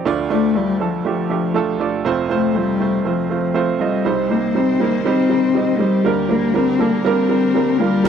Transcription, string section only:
0, 0, Header, 1, 2, 480
1, 0, Start_track
1, 0, Tempo, 499958
1, 53, Time_signature, 4, 2, 24, 8
1, 7762, End_track
2, 0, Start_track
2, 0, Title_t, "String section"
2, 0, Program_c, 0, 48
2, 3899, Note_on_c, 0, 51, 67
2, 3901, Note_on_c, 0, 67, 64
2, 3903, Note_on_c, 0, 60, 60
2, 3903, Note_on_c, 0, 72, 74
2, 5797, Note_off_c, 0, 51, 0
2, 5799, Note_off_c, 0, 60, 0
2, 5799, Note_off_c, 0, 72, 0
2, 5813, Note_on_c, 0, 50, 71
2, 5814, Note_on_c, 0, 55, 70
2, 5815, Note_on_c, 0, 58, 65
2, 5816, Note_on_c, 0, 70, 78
2, 7714, Note_off_c, 0, 50, 0
2, 7762, Note_off_c, 0, 55, 0
2, 7762, Note_off_c, 0, 58, 0
2, 7762, Note_off_c, 0, 67, 0
2, 7762, Note_off_c, 0, 70, 0
2, 7762, End_track
0, 0, End_of_file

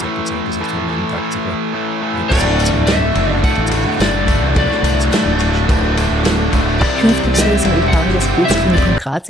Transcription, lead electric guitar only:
0, 0, Header, 1, 2, 480
1, 0, Start_track
1, 0, Tempo, 562324
1, 44, Time_signature, 4, 2, 24, 8
1, 7667, End_track
2, 0, Start_track
2, 0, Title_t, "Lead electric guitar"
2, 0, Program_c, 0, 29
2, 1957, Note_on_c, 0, 74, 90
2, 2447, Note_on_c, 0, 76, 103
2, 2459, Note_off_c, 0, 74, 0
2, 2840, Note_off_c, 0, 76, 0
2, 2840, Note_on_c, 0, 74, 103
2, 2934, Note_off_c, 0, 74, 0
2, 2938, Note_on_c, 0, 78, 95
2, 3428, Note_on_c, 0, 74, 94
2, 3429, Note_off_c, 0, 78, 0
2, 3866, Note_off_c, 0, 74, 0
2, 3912, Note_on_c, 0, 74, 87
2, 5305, Note_off_c, 0, 74, 0
2, 5812, Note_on_c, 0, 74, 85
2, 6266, Note_on_c, 0, 76, 97
2, 6303, Note_off_c, 0, 74, 0
2, 6724, Note_off_c, 0, 76, 0
2, 6728, Note_on_c, 0, 78, 95
2, 7211, Note_off_c, 0, 78, 0
2, 7214, Note_on_c, 0, 76, 98
2, 7456, Note_on_c, 0, 74, 88
2, 7477, Note_off_c, 0, 76, 0
2, 7667, Note_off_c, 0, 74, 0
2, 7667, End_track
0, 0, End_of_file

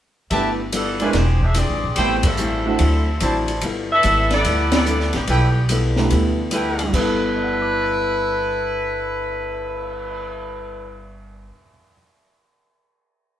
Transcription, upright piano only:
0, 0, Header, 1, 2, 480
1, 0, Start_track
1, 0, Key_signature, 1, "major"
1, 0, Tempo, 412655
1, 364, Time_signature, 4, 2, 24, 8
1, 15575, End_track
2, 0, Start_track
2, 0, Title_t, "Upright piano"
2, 0, Program_c, 0, 0
2, 376, Note_on_c, 0, 57, 44
2, 382, Note_on_c, 0, 62, 43
2, 383, Note_on_c, 0, 59, 46
2, 389, Note_on_c, 0, 64, 42
2, 391, Note_on_c, 0, 67, 49
2, 656, Note_off_c, 0, 57, 0
2, 658, Note_off_c, 0, 62, 0
2, 659, Note_off_c, 0, 59, 0
2, 662, Note_off_c, 0, 64, 0
2, 663, Note_off_c, 0, 67, 0
2, 1174, Note_on_c, 0, 56, 67
2, 1175, Note_on_c, 0, 60, 63
2, 1180, Note_on_c, 0, 62, 69
2, 1187, Note_on_c, 0, 64, 64
2, 1192, Note_on_c, 0, 70, 78
2, 1316, Note_off_c, 0, 56, 0
2, 1317, Note_off_c, 0, 60, 0
2, 1319, Note_off_c, 0, 62, 0
2, 1322, Note_off_c, 0, 64, 0
2, 1325, Note_off_c, 0, 70, 0
2, 2297, Note_on_c, 0, 59, 48
2, 2298, Note_on_c, 0, 57, 53
2, 2306, Note_on_c, 0, 60, 50
2, 2311, Note_on_c, 0, 64, 47
2, 2314, Note_on_c, 0, 67, 58
2, 2580, Note_off_c, 0, 59, 0
2, 2581, Note_off_c, 0, 57, 0
2, 2585, Note_off_c, 0, 60, 0
2, 2587, Note_off_c, 0, 64, 0
2, 2589, Note_off_c, 0, 67, 0
2, 3088, Note_on_c, 0, 57, 72
2, 3098, Note_on_c, 0, 62, 67
2, 3100, Note_on_c, 0, 60, 58
2, 3104, Note_on_c, 0, 64, 65
2, 3107, Note_on_c, 0, 66, 75
2, 3237, Note_off_c, 0, 57, 0
2, 3242, Note_off_c, 0, 62, 0
2, 3243, Note_off_c, 0, 60, 0
2, 3246, Note_off_c, 0, 64, 0
2, 3247, Note_off_c, 0, 66, 0
2, 5507, Note_on_c, 0, 57, 54
2, 5515, Note_on_c, 0, 59, 49
2, 5517, Note_on_c, 0, 62, 52
2, 5521, Note_on_c, 0, 64, 49
2, 5523, Note_on_c, 0, 67, 61
2, 5653, Note_off_c, 0, 57, 0
2, 5657, Note_off_c, 0, 59, 0
2, 5658, Note_off_c, 0, 62, 0
2, 5660, Note_off_c, 0, 64, 0
2, 5661, Note_off_c, 0, 67, 0
2, 6959, Note_on_c, 0, 57, 72
2, 6959, Note_on_c, 0, 59, 65
2, 6966, Note_on_c, 0, 62, 60
2, 6970, Note_on_c, 0, 64, 61
2, 6976, Note_on_c, 0, 67, 73
2, 7565, Note_off_c, 0, 57, 0
2, 7565, Note_off_c, 0, 59, 0
2, 7569, Note_off_c, 0, 62, 0
2, 7571, Note_off_c, 0, 64, 0
2, 7574, Note_off_c, 0, 67, 0
2, 7935, Note_on_c, 0, 43, 55
2, 8008, Note_on_c, 0, 55, 52
2, 8079, Note_on_c, 0, 59, 54
2, 8155, Note_on_c, 0, 64, 55
2, 8223, Note_on_c, 0, 69, 61
2, 8566, Note_on_c, 0, 74, 40
2, 8651, Note_on_c, 0, 78, 36
2, 8752, Note_on_c, 0, 81, 33
2, 8858, Note_on_c, 0, 86, 34
2, 8975, Note_on_c, 0, 90, 33
2, 9234, Note_on_c, 0, 98, 29
2, 13296, Note_off_c, 0, 43, 0
2, 13369, Note_off_c, 0, 55, 0
2, 13440, Note_off_c, 0, 59, 0
2, 13516, Note_off_c, 0, 64, 0
2, 13584, Note_off_c, 0, 69, 0
2, 13607, Note_off_c, 0, 74, 0
2, 13650, Note_off_c, 0, 78, 0
2, 13700, Note_off_c, 0, 81, 0
2, 13753, Note_off_c, 0, 86, 0
2, 13812, Note_off_c, 0, 90, 0
2, 13941, Note_off_c, 0, 98, 0
2, 15575, End_track
0, 0, End_of_file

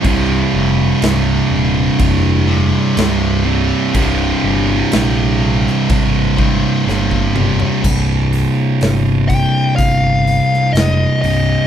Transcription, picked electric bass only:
0, 0, Header, 1, 2, 480
1, 0, Start_track
1, 0, Tempo, 972447
1, 23, Time_signature, 4, 2, 24, 8
1, 5756, End_track
2, 0, Start_track
2, 0, Title_t, "Picked electric bass"
2, 0, Program_c, 0, 34
2, 23, Note_on_c, 0, 24, 96
2, 202, Note_off_c, 0, 24, 0
2, 263, Note_on_c, 0, 29, 95
2, 442, Note_off_c, 0, 29, 0
2, 504, Note_on_c, 0, 24, 85
2, 683, Note_off_c, 0, 24, 0
2, 744, Note_on_c, 0, 27, 90
2, 923, Note_off_c, 0, 27, 0
2, 987, Note_on_c, 0, 29, 96
2, 1344, Note_off_c, 0, 29, 0
2, 1466, Note_on_c, 0, 24, 94
2, 1824, Note_off_c, 0, 24, 0
2, 1947, Note_on_c, 0, 24, 101
2, 2126, Note_off_c, 0, 24, 0
2, 2189, Note_on_c, 0, 31, 89
2, 2367, Note_off_c, 0, 31, 0
2, 2431, Note_on_c, 0, 34, 81
2, 2787, Note_off_c, 0, 34, 0
2, 2910, Note_on_c, 0, 32, 100
2, 3266, Note_off_c, 0, 32, 0
2, 3389, Note_on_c, 0, 31, 91
2, 3745, Note_off_c, 0, 31, 0
2, 3872, Note_on_c, 0, 24, 96
2, 4163, Note_off_c, 0, 24, 0
2, 4354, Note_on_c, 0, 31, 72
2, 4643, Note_off_c, 0, 31, 0
2, 4830, Note_on_c, 0, 31, 90
2, 5120, Note_off_c, 0, 31, 0
2, 5302, Note_on_c, 0, 29, 93
2, 5449, Note_off_c, 0, 29, 0
2, 5545, Note_on_c, 0, 24, 81
2, 5691, Note_off_c, 0, 24, 0
2, 5756, End_track
0, 0, End_of_file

